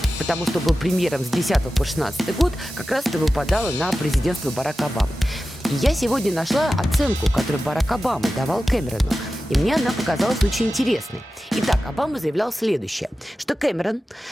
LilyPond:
\new DrumStaff \with { instrumentName = "Drums" } \drummode { \time 4/4 \tempo 4 = 139 <cymc bd>4 <hho sn>16 sn16 bd8 hho4 <hho sn>8 bd8 | <hho bd>4 <hho sn>16 sn16 bd8 hho4 <hho sn>8 bd8 | <cymc bd>4 <hho sn>8 bd8 hho4 <hho sn>8 bd8 | <hho bd>4 <hho sn>8 bd8 hho4 sn8 toml16 tomfh16 |
<cymc bd>8 hho16 bd16 <hho sn>8 hho8 <hho bd>8 hho8 <hho sn>8 hho8 | <hho bd>8 hho16 bd16 <hho sn>8 hho8 <bd sn>8 sn16 sn16 sn8 sn16 sn16 | <cymc bd>4 r4 r8 sn16 sn16 bd4 | r4 r4 r4 r4 | }